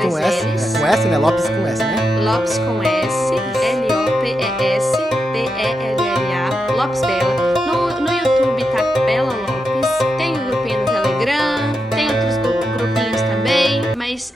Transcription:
X:1
M:4/4
L:1/16
Q:1/4=86
K:Fdor
V:1 name="Twelve-string acoustic guitar" clef=bass
z F, =A,,2 =A, A,,2 F, A,,2 A, A,,2 F, A,,2 | E C,2 G, C,2 E C,2 G, C,2 E C,2 G, | C,2 F C,2 A, C,2 F C, F, F C, F F C | C, C, E C,2 G, C, C, E C,2 G, C, C, E C, |
z F, =A,, A,, =A, A,,2 F, A,, A,, A, A,,2 F, A,, A,, |]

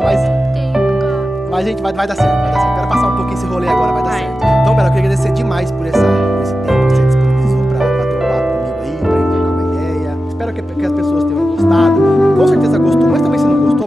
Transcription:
X:1
M:3/4
L:1/16
Q:1/4=80
K:G
V:1 name="Grand piano"
[ce]4 [Gd]4 z4 | [df]2 [gb]2 [bd']4 [fb]4 | [ea]8 [Bd]4 | [Gc]6 [Bd]2 [ce]4 |
[=FA]8 z4 | z12 |]
V:2 name="Grand piano"
C,,4 G,4 [EG]4 | B,,,4 B,4 [FA]4 | C,,4 [EG]4 [G,,G,B,EG]4 | C,,4 G,4 [EG]4 |
[=F,,G,C_E]12 | G,, B, D, B, D, B, C B, D C D B, |]
V:3 name="Alto flute"
z12 | z12 | z12 | z12 |
z8 D3 E | E2 G2 F D E2 D4 |]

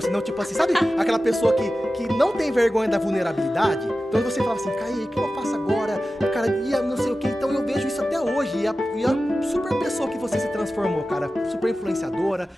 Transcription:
X:1
M:4/4
L:1/16
Q:1/4=117
K:G
V:1 name="Nylon-string guitar"
z6 E4- E c B4 | B12 G4 | d2 B6 B4 A4 | G2 G4 B2 d4 d3 z |
z6 D4- D B A4 | A12- A2 z2 |]
V:2 name="Ukulele"
[Bc]2 G2 c2 E2 G2 E2 G2 c2 | B2 G4 E2 G2 E2 G2 c2 | [Bd]2 G2 d2 D2 G2 D2 G2 d2 | [Bd]2 G2 d2 D2 G2 D2 G2 d2 |
[Ad]2 E2 A2 F2 E2 F2 E2 A2 | [Ad]2 E2 A2 F2 E2 F2 E2 A2 |]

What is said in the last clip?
se não, tipo assim, sabe aquela pessoa que, que não tem vergonha da vulnerabilidade? Então você falava assim, Caê, o que, que eu faço agora? Cara, e não sei o que. Então eu vejo isso até hoje. E a, e a super pessoa que você se transformou, cara. Super influenciadora,